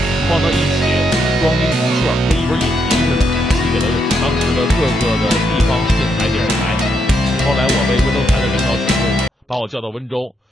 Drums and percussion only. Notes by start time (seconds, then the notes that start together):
0.52 open hi-hat
1.11 snare, open hi-hat
1.71 open hi-hat
2.31 kick, ride
2.61 snare, ride
2.91 snare, ride
3.21 kick, ride
3.51 kick, ride
3.80 ride
4.11 snare, ride
4.41 ride
4.70 kick, ride
4.87 snare
5.01 ride
5.31 snare, ride
5.60 kick, ride
5.90 kick, ride
6.20 ride
6.50 snare, ride
6.79 ride
7.09 kick, ride
7.25 snare
7.39 ride
7.69 snare, ride
7.99 kick, ride
8.28 kick, ride
8.59 ride
8.89 snare, ride
9.19 ride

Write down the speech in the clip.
放到一起装订成册，跟一本影集似的，寄给了当时的各个的地方电台、电视台。后来我被温州台的领导选中了，把我叫到温州。